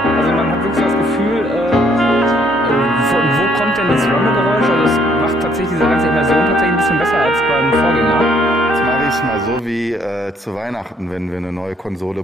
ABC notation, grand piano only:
X:1
M:4/4
L:1/16
Q:1/4=125
K:Ebmix
V:1 name="Grand piano"
[B,DEG] [B,DEG]4 z [B,DEG]6- [B,DEG] z [B,DFA]2- | [B,DFA] [B,DFA]4 z [B,DFA]6- [B,DFA] z3 | [B,CEG] [B,CEG]4 z [B,CEG]2 [B,EFG]6- [B,EFG] z | [B,EGB]3 z [B,EGB]6- [B,EGB] z4 z |
[B,EGB]3 z [B,EGB]6- [B,EGB] z4 z |]
V:2 name="Grand piano" clef=bass
[E,,E,]12- [E,,E,]2 [B,,,B,,]2- | [B,,,B,,]12- [B,,,B,,]2 z2 | [C,,C,]8 [E,,E,]8 | [E,,E,]16 |
[E,,E,]16 |]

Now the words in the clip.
Also man hat wirklich so das Gefühl, äh, äh, von wo kommt denn das Rumble-Geräusch? Also es macht tatsächlich diese ganze Immersion tatsächlich ein bisschen besser als beim Vorgänger. Jetzt mache ich es mal so wie äh, zu Weihnachten, wenn wir eine neue Konsole